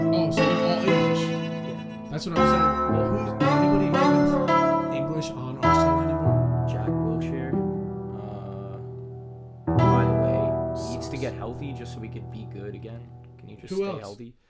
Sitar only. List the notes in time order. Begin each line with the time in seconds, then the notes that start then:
Already playing: E4
0.37 C4
0.88 B3
2.36 C4
3.40 D4
3.94 D4
4.48 E4
5.63 E4
9.79 E4